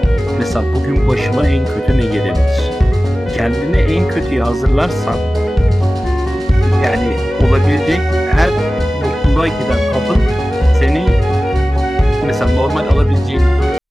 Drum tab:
SD |-oooo-o-|-oooo-o-|-oo-oooo|-oo-o-o-|
BD |o-------|o-------|o-------|o-------|

SD |-oooo-o-|-oooo-o-|-ooooooo|-oooo-o-|
BD |o-------|o-------|o-------|o-------|

SD |-oooo-o-|-oo-o-o-|--ooo-oo|-oooo-o-|
BD |o-------|o-------|o-------|o-------|

SD |-oo-o-o-|-o-oo-o-|--o-o-oo|
BD |o-------|o-------|o-------|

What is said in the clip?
Mesela bugün başıma en kötü ne gelebilir? Kendini en kötüye hazırlarsan yani olabilecek her mutluluğa giden adım seni mesela normal alabileceğin